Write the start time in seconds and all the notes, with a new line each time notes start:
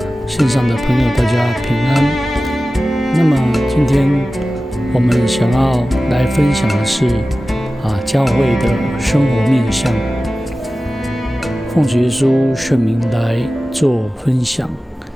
Already playing: G1 A3 G4 B4
0.00 D4 G4 A4, shaker
0.22 A1
0.37 G3 B3 D4 G4 A4, cross-stick, shaker
0.77 G1 D4, shaker
1.00 kick
1.16 G2 B3 D4 E4 G4 A4, kick, shaker
1.55 A1 D4 G4 A4, shaker
1.95 G1 G3 B3 D4 G4 A4, cross-stick, shaker
2.35 D2 A3 C4 F#4 A4 D5, kick, shaker
2.73 D2 D3 F#3 A3 C4 F#4 A4, kick, shaker
3.13 A3 C4 F#4 A4, shaker
3.35 D2 A3, shaker
3.53 B1 D3 A3 C4 F#4 A4, cross-stick, shaker
3.93 A1 G3, kick, shaker
4.32 F#3 A3 C4 F#4 A4, shaker
4.55 cross-stick
4.71 A1 F#3 A3 C4 F#4 A4, shaker
5.11 D2 D3 F#3 A3 C4 F#4 A4, cross-stick, shaker
5.51 B1 A3 C4 F#4 A4 D5, shaker
5.73 shaker
5.89 C2 C3 E3 G3 C4 D4 E4 C5, kick, shaker
5.93 D5
5.98 E4
6.30 G3 D4 E4 C5, shaker
6.51 D2
6.70 C3 E3 G3 D4 E4 C5, cross-stick, shaker
7.08 C2, shaker
7.31 kick, shaker
7.47 C3 G3 A3 D4 E4 C5, kick, shaker
7.87 D2 G3 D4 E4 C5, shaker
7.91 G3
8.26 C2 C3 E3 G3 D4 E4 C5, cross-stick, shaker
8.64 A1 A3 B3 E4 B4, kick, shaker
8.69 A3 C4
9.06 A1 A2 E3 A3 C4 E4 B4, kick, shaker
9.44 A3 C4 E4 B4, shaker
9.67 A1 G3
9.84 B1 A2 E3 A3 C4 E4 B4, cross-stick, shaker
10.24 A1 A3, kick, shaker
10.47 shaker
10.64 A3 B3 E4 B4, shaker
10.85 A2
11.02 A1 A3 E4 B4, shaker
11.24 B1
11.42 A1 A2 E3 A3 E4 B4, cross-stick, shaker
11.82 G1 A3 C4 E4 B4, shaker
12.22 A2 E3 A3 C4 E4 B4
12.61 A3 C4 E4 B4
12.99 A3 C4 E4 B4
13.39 A3 C4 E4 B4